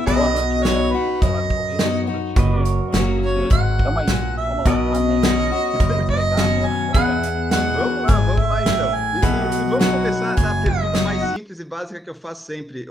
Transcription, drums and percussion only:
0.07 kick medium
0.07 closed hi-hat medium
0.36 closed hi-hat medium
0.65 snare loud
0.65 closed hi-hat soft
1.22 kick medium
1.22 closed hi-hat medium
1.50 kick medium
1.79 snare loud
1.79 closed hi-hat medium
2.36 kick loud
2.36 closed hi-hat medium
2.65 closed hi-hat medium
2.94 snare loud
2.94 closed hi-hat medium
3.51 kick loud
3.51 closed hi-hat medium
3.79 kick medium
4.08 snare loud
4.08 closed hi-hat medium
4.66 kick medium
4.66 closed hi-hat medium
4.94 closed hi-hat medium
5.23 snare loud
5.23 closed hi-hat medium
5.80 kick medium
5.80 closed hi-hat soft
6.09 kick medium
6.37 snare loud
6.37 closed hi-hat medium
6.94 kick loud
6.94 closed hi-hat medium
7.23 closed hi-hat medium
7.51 snare loud
7.51 closed hi-hat medium
8.09 kick medium
8.09 closed hi-hat medium
8.37 kick medium
8.66 snare loud
8.66 closed hi-hat medium
9.23 kick loud
9.23 closed hi-hat medium
9.52 closed hi-hat medium
9.81 snare loud
9.81 closed hi-hat medium
10.38 kick medium
10.38 closed hi-hat medium
10.66 kick medium
10.95 snare loud
10.95 closed hi-hat medium

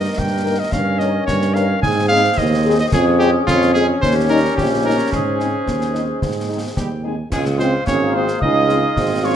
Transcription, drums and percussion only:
0.18 concert bass drum medium
0.18 snare medium
0.72 concert bass drum medium
0.72 snare medium
1.00 snare soft
1.28 concert bass drum medium
1.28 snare medium
1.42 snare medium
1.56 snare soft
1.83 concert bass drum medium
1.83 snare medium
2.38 concert bass drum medium
2.38 snare medium
2.92 concert bass drum medium
2.92 snare medium
2.92 crash soft
3.20 snare soft
3.48 concert bass drum medium
3.48 snare medium
3.62 snare medium
3.75 snare medium
4.03 concert bass drum medium
4.03 snare medium
4.58 concert bass drum medium
4.58 snare medium
5.13 concert bass drum medium
5.13 snare medium
5.40 snare soft
5.68 concert bass drum medium
5.68 snare medium
5.81 snare medium
5.95 snare medium
6.22 concert bass drum medium
6.22 snare medium
6.77 concert bass drum medium
6.77 snare medium
7.32 concert bass drum medium
7.32 snare medium
7.32 crash medium
7.45 snare medium
7.60 snare soft
7.87 concert bass drum medium
7.87 snare medium
8.28 snare medium
8.42 concert bass drum medium
8.69 snare soft
8.97 concert bass drum medium
8.97 snare medium

